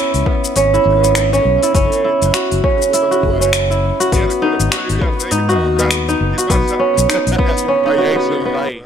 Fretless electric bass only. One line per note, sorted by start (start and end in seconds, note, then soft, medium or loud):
0.14 0.22 C#2 medium
0.56 0.77 G#1 medium
0.86 1.38 G#1 medium
1.45 1.56 B1 medium
1.75 1.86 F#1 medium
2.22 2.30 F#1 medium
2.52 2.60 F#1 medium
3.23 3.90 F#1 loud
4.12 4.24 G#1 loud
4.60 4.67 G#1 medium
4.90 4.97 G#1 medium
5.32 5.61 G#2 medium
5.61 6.13 D#2 loud
6.21 6.32 F#1 medium
6.50 6.61 B1 medium
6.98 7.05 B1 medium
7.27 7.35 B1 medium